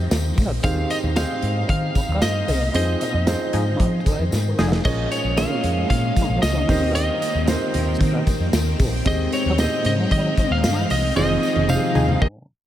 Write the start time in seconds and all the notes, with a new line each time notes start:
Already playing: D#3 C4 D#4 G4 A#4 C5
0.11 D#2, snare, closed hi-hat, tambourine
0.38 A#1, kick, open hi-hat, tambourine
0.63 D#2 D#3 C4 D#4 G4 G#4 C5 F5, kick, closed hi-hat, tambourine
0.90 D#5, closed hi-hat, tambourine
1.03 D#2
1.16 C4 D#4 G4 G#4 C5 F5, snare, closed hi-hat, tambourine
1.42 G#2, closed hi-hat
1.69 D#3 F5, kick, closed hi-hat
1.95 kick, closed hi-hat, tambourine
2.09 D#2
2.22 G2 D#5, snare, closed hi-hat, tambourine
2.48 C2, open hi-hat, tambourine
2.74 F2 C4 D#4 F4 G#4 C5 D#5, closed hi-hat, tambourine
3.01 closed hi-hat, tambourine
3.14 F2
3.27 C4 D#4 F4 G#4 C5, snare, closed hi-hat, tambourine
3.53 G#2 F3 D#4 G#4, closed hi-hat, tambourine
3.80 F3, kick, closed hi-hat
4.06 kick, closed hi-hat, tambourine
4.19 F2
4.32 G#2, snare, tambourine
4.59 F1 F3 D#4 G#4, snare, tambourine
4.72 snare
4.85 A#1 A#2 G#3 A#3 C#4 F4 G#4 A#4 C#5 D#5, kick, crash, tambourine
5.11 C#5, closed hi-hat, tambourine
5.24 A#1
5.37 C#4 F4 G#4 A#4 C#5 F5, snare, closed hi-hat, tambourine
5.64 F2, closed hi-hat, tambourine
5.90 A#2 F5, kick, closed hi-hat, tambourine
6.16 kick, closed hi-hat, tambourine
6.29 A#1
6.42 C#2 D#5, snare, closed hi-hat, tambourine
6.68 D#2 D#3 C4 D#4 G4 A#4 C5 G5, kick, open hi-hat, tambourine
6.95 D#5, closed hi-hat, tambourine
7.22 closed hi-hat, tambourine
7.35 D#2
7.47 C4 D#4 F4 A#4 C5, snare, closed hi-hat, tambourine
7.54 G4
7.74 D#2, closed hi-hat, tambourine
8.01 D#3, kick, closed hi-hat, tambourine
8.27 kick, closed hi-hat, tambourine
8.40 F2
8.53 D#2, snare, closed hi-hat, tambourine
8.79 A#1, kick, open hi-hat, tambourine
9.05 D#2 D#3 G#3 C4 D#4 G4 G#4 C5 D#5, kick, closed hi-hat, tambourine
9.32 C#5, closed hi-hat, tambourine
9.45 D#2
9.58 C4 D#4 G4 G#4 C5 D#5, snare, closed hi-hat, tambourine
9.85 G#2 D#5, closed hi-hat, tambourine
10.11 D#3 D#5, kick, closed hi-hat, tambourine
10.37 kick, closed hi-hat, tambourine
10.51 D#2 F5
10.64 G2, snare, closed hi-hat, tambourine
10.90 C2 D#5, open hi-hat, tambourine
11.16 F1 F3 C4 D#4 F4 G#4 C5 D#5, high tom, tambourine
11.30 high tom
11.43 tambourine
11.56 F1, high tom
11.68 C4 D#4 F4 G4 C5 F5, mid tom, tambourine
11.76 G#4
11.95 D#2 F3 D#4 G#4, mid tom, tambourine
12.09 mid tom
12.21 D#2 D#3 A#3 D#4 G4 A#4 D#5, kick